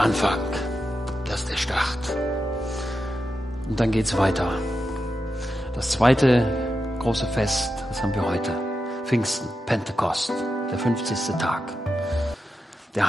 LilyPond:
<<
  \new Staff \with { instrumentName = "Upright piano" } { \time 4/4 \key g \mixolydian \tempo 4 = 59 << { b,4. r2 r8 | r2. e''16 g''8 a''16~ | a''16 r2 r16 a''16 g''16 e''8 d''8 | } \\ { <d' g' a' b'>2 <d' g' a' c'' d''>2 | <c' e' a' b'>2 <c' e' a' c''>2 | <b d' g' b'>2 <b d' g' b'>2 | } >> }
  \new Staff \with { instrumentName = "Sub bass" } { \clef bass \time 4/4 \key g \mixolydian b,,8. b,,8. c,4 b,,4 g,,8 | a,,8. a,,8. b,,4 a,,4 f,,8 | r1 | }
  \new DrumStaff \with { instrumentName = "Drums" } \drummode { \time 4/4 r4 r4 r4 r4 | r4 r4 r4 r4 | r4 r4 r4 tommh8 toml16 tomfh16 | }
>>